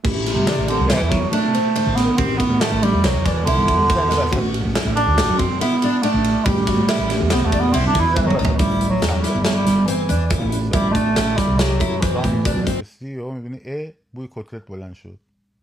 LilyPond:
<<
  \new Staff \with { instrumentName = "Twelve-string acoustic guitar" } { \time 5/4 \key a \dorian \tempo 4 = 140 e'4 d'8 c'8 e'4 d'8 c'8 c'4 | g'8 fis'8 e'4 c'8 d'8 e'4 c'8 b8 | fis'4 e'8 d'8 fis'4 e'8 d'8 d'4 | g'8 fis'8 e'4 c'8 d'8 e'4 c'8 b8 |
e'4 g'8 e'8 e'4 c'8 d'8 e'4 | e'8 d'8 e'4 g'8 e'8 c'4 d'8 c'8 | }
  \new Staff \with { instrumentName = "Tine electric piano" } { \time 5/4 \key a \dorian <e a d' g'>4. <e a d' g'>8 r2. | <e a d' g'>8 r4 <e a d' g'>8 r2. | <e a d' fis'>8 r1 r8 | <e a d' g'>4. <e a d' g'>4. r2 |
r1 r4 | r1 r4 | }
  \new Staff \with { instrumentName = "Bass clarinet" } { \clef bass \time 5/4 \key a \dorian r8 c4 d8 e8 fis8 a4. b8 | c'8 b8 a8 g8 fis8 e8 d2~ | d8 r4 d'4 c'8 b4 a4 | g4. r8 \tuplet 3/2 { b8 a8 b8 c'8 d'8 e'8 } e16 fis8. |
g8. fis8. g8 fis16 g8. e4. r8 | g8 a4 g8 fis4 e4. r8 | }
  \new Staff \with { instrumentName = "Fretless electric bass" } { \clef bass \time 5/4 \key a \dorian a,,8. g,,16 r16 a,,8 c,16 g,,16 e,8 r4. a,,8 r16 | a,,8. a,8 a,,8 e,16 c,16 e,8. c,16 g,,16 e,4. | a,,8. a,,16 r16 a,,8 d,16 a,,16 fis,8 r4. a,,8 r16 | a,,8. a,8 a,,8 e,16 c,16 e,8. c,16 g,,16 e,8 g,,8 a,,8 |
a,,4 e,8 r16 g,,8. g,,4 e,8. a,,8. | a,,4 a,,8 r16 c,8. fis,4 a,8. fis,8 r16 | }
  \new DrumStaff \with { instrumentName = "Drums" } \drummode { \time 5/4 <cymc bd>8 <cymr sn>8 <cymr sn>8 cymr8 <cymr sn>8 <bd cymr>8 cymr8 cymr8 cymr8 <cymr sn>8 | <bd cymr>8 <bd cymr>8 <cymr sn>8 cymr8 <cymr sn>8 <bd cymr sn>8 cymr8 <bd cymr>8 <bd cymr>8 <cymr sn>8 | <bd cymr>8 cymr8 <cymr sn>8 cymr8 <cymr sn>8 <bd cymr>8 <cymr sn>8 cymr8 cymr8 cymr8 | <bd cymr>8 <bd cymr sn>8 <cymr sn>8 <cymr sn>8 <cymr sn>8 <bd cymr>8 cymr8 <bd cymr sn>8 \tuplet 3/2 { <bd tommh>8 toml8 tomfh8 } |
<hh bd>8 hh8 <hh sn>8 <hh sn>8 <hh sn>8 <hh sn>8 hh8 hh8 <hh bd>8 hh8 | <hh bd>8 <hh bd>8 <hh sn>8 <hh bd sn>8 <hh sn>8 <hh bd>8 <hh bd sn>8 <hh bd>8 <hh bd>8 <hh bd>8 | }
>>